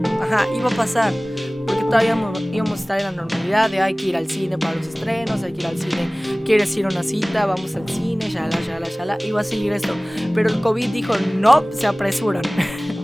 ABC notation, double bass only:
X:1
M:4/4
L:1/16
Q:"Swing 16ths" 1/4=92
K:Cdor
V:1 name="Double bass" clef=bass
D,,2 z4 C,,4- C,, D,, z3 =B,,, | C,,3 B,,, C,,2 z8 B,,, z | C,,2 B,,, z2 C,, C,,4- C,, z4 =E,,, | F,,,3 F,,, G,,,2 z8 F,,, z |
D,,2 C,, z2 D,, D,,4- D,, z4 =B,,, |]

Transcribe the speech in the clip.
ajá, iba a pasar. Porque todavía íbamos, a estar en la normalidad de hay que ir al cine para los estrenos, hay que ir al cine, quieres ir a una cita, vamos al cine, shala, shala, shala. Iba a seguir esto. Pero el COVID dijo, no, se apresuran.